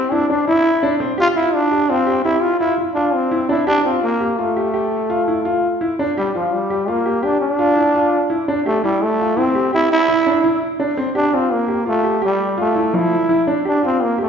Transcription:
0.00 0.13 C4 medium
0.12 0.29 D4 medium
0.12 0.22 E4 medium
0.29 0.46 D4 medium
0.29 0.40 D4 medium
0.47 0.68 E4 medium
0.47 0.97 E4 medium
0.83 0.93 D4 medium
1.00 1.11 C4 medium
1.18 1.28 F4 loud
1.18 1.28 G4 medium
1.35 1.56 E4 medium
1.35 1.56 F4 medium
1.54 1.91 D4 medium
1.71 1.82 G4 medium
1.89 2.24 C4 medium
1.89 2.00 F4 medium
2.07 2.17 G4 medium
2.25 2.43 E4 loud
2.25 2.46 G4 medium
2.42 2.59 F4 medium
2.59 2.77 E4 medium
2.59 2.71 F4 medium
2.78 2.88 E4 medium
2.94 3.16 D4 medium
2.94 3.17 F4 medium
3.14 3.49 C4 medium
3.31 3.42 E4 medium
3.49 3.60 D4 medium
3.49 3.67 E4 medium
3.67 3.84 D4 loud
3.67 3.77 G4 medium
3.85 4.02 C4 medium
3.85 4.06 F4 medium
4.03 4.40 A#3 medium
4.21 4.31 G4 medium
4.38 5.81 A3 medium
4.38 4.49 F4 medium
4.57 4.67 G4 medium
4.74 4.95 G4 medium
5.10 5.20 F4 medium
5.28 5.38 E4 medium
5.45 5.66 F4 medium
5.81 5.91 E4 medium
5.99 6.09 D4 medium
6.17 6.34 G3 medium
6.17 6.28 G4 medium
6.35 6.55 F3 medium
6.35 6.55 F4 medium
6.53 6.91 G3 medium
6.70 6.81 G4 medium
6.88 7.25 A#3 medium
6.88 6.98 F4 medium
7.06 7.16 G4 medium
7.23 7.40 D4 medium
7.23 7.44 G4 medium
7.41 8.44 D4 loud
7.59 7.69 F4 medium
7.77 7.87 E4 medium
7.95 8.15 F4 medium
8.30 8.40 E4 medium
8.48 8.58 D4 medium
8.66 8.83 A3 medium
8.66 8.76 G4 medium
8.84 9.04 G3 medium
8.84 9.04 E4 medium
9.03 9.39 A3 medium
9.19 9.30 F4 medium
9.37 9.73 C4 medium
9.37 9.47 E4 medium
9.55 9.65 G4 medium
9.73 9.90 E4 loud
9.73 9.93 G4 medium
9.92 10.67 E4 loud
10.08 10.19 E4 medium
10.26 10.37 D4 medium
10.44 10.65 E4 medium
10.80 10.90 D4 medium
10.97 11.08 C4 medium
11.15 11.36 D4 medium
11.15 11.25 G4 medium
11.33 11.54 C4 medium
11.33 11.54 F4 medium
11.52 11.87 A#3 medium
11.68 11.78 G4 medium
11.86 12.20 A3 medium
11.86 11.96 F4 medium
12.04 12.14 G4 medium
12.22 12.57 G3 medium
12.22 12.42 G4 medium
12.58 12.97 A3 medium
12.58 12.68 F4 medium
12.76 12.86 E4 medium
12.94 13.14 F3 medium
12.94 13.48 E4 medium
13.29 13.39 E4 medium
13.47 13.57 D4 medium
13.65 13.83 D4 medium
13.65 13.75 G4 medium
13.83 14.04 C4 medium
13.83 14.03 F4 medium
14.03 14.19 A#3 medium
14.18 14.28 A3 medium
14.18 14.28 G4 medium

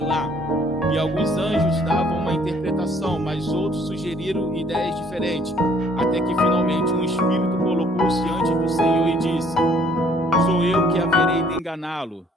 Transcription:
0.00 0.86 G1 medium
0.00 0.49 A#3 soft
0.00 0.49 C#4 soft
0.00 0.50 D#4 soft
0.00 0.12 G5 medium
0.00 0.10 A#5 medium
0.10 0.82 A#5 medium
0.49 0.80 A#3 soft
0.49 0.80 C#4 soft
0.49 0.81 D#4 soft
0.82 1.18 G#1 medium
0.82 1.18 C#5 medium
1.17 1.51 G#3 soft
1.17 1.52 B3 soft
1.17 1.52 D#4 soft
1.17 1.54 D#5 medium
1.53 1.90 E2 medium
1.53 1.90 E5 medium
1.90 2.24 G#3 soft
1.90 2.25 B3 soft
1.90 2.25 G#4 soft
1.90 2.27 G#5 medium
2.27 2.65 D#2 soft
2.27 3.06 A#4 medium
2.66 3.02 G3 soft
2.66 3.02 C#4 soft
2.66 3.03 D#4 soft
3.04 3.46 G#1 soft
3.04 4.74 G#4 medium
3.47 4.29 G#3 soft
3.47 4.29 B3 soft
3.47 4.29 D#4 soft
4.34 5.15 G#3 soft
4.34 5.15 B3 soft
4.34 5.16 D#4 soft
4.75 5.55 G#4 soft
4.75 5.55 D#5 soft
4.75 5.58 G#5 medium
5.19 5.56 G#3 soft
5.19 5.56 B3 soft
5.19 5.56 D#4 soft
5.58 5.99 B1 medium
5.58 5.97 A#4 medium
5.58 5.99 A#5 medium
5.99 6.36 F#3 soft
5.99 6.36 B3 soft
5.99 6.37 D#4 soft
5.99 6.37 B4 medium
5.99 6.38 B5 medium
6.38 6.76 F#3 soft
6.38 6.76 B3 soft
6.38 6.76 D#4 soft
6.38 7.16 D#5 medium
6.38 7.15 B5 medium
6.38 7.19 D#6 medium
6.81 7.16 F#3 soft
6.81 7.16 B3 soft
6.81 7.17 D#4 soft
7.19 7.56 F#3 soft
7.19 7.57 B3 soft
7.19 7.57 D#4 soft
7.19 7.96 C#5 medium
7.19 8.00 C#6 medium
7.59 7.96 F#3 soft
7.59 7.96 B3 soft
7.59 7.96 D#4 soft
7.99 8.39 B1 medium
7.99 8.37 B4 medium
7.99 8.37 G#5 medium
7.99 8.40 B5 medium
8.40 8.76 E3 soft
8.40 8.77 B3 soft
8.40 8.77 E4 soft
8.40 8.77 A#4 medium
8.40 8.80 A#5 medium
8.79 9.16 E3 medium
8.79 9.16 B3 soft
8.79 9.16 E4 medium
8.79 9.55 G#4 medium
8.79 9.55 E5 medium
8.79 9.56 G#5 medium
9.20 9.55 E3 soft
9.20 9.55 B3 soft
9.20 9.55 E4 medium
9.56 9.93 E3 soft
9.56 9.94 B3 soft
9.56 9.94 E4 medium
9.56 10.32 B4 medium
9.56 10.32 G#5 medium
9.56 10.35 B5 medium
9.96 10.32 E3 soft
9.96 10.32 B3 medium
9.96 10.32 E4 medium
10.32 10.74 A#1 medium
10.32 10.72 C#5 medium
10.32 10.72 A#5 medium
10.32 10.74 C#6 medium
10.74 11.11 E3 soft
10.74 11.12 C#4 soft
10.74 11.12 F#4 medium
10.74 11.12 D#5 medium
10.74 11.14 D#6 medium
11.13 11.51 E3 medium
11.13 11.51 C#4 medium
11.13 11.52 F#4 medium
11.13 11.59 F#5 medium
11.13 11.59 C#6 medium
11.13 11.59 F#6 loud
11.56 11.59 E3 soft
11.56 11.59 C#4 medium

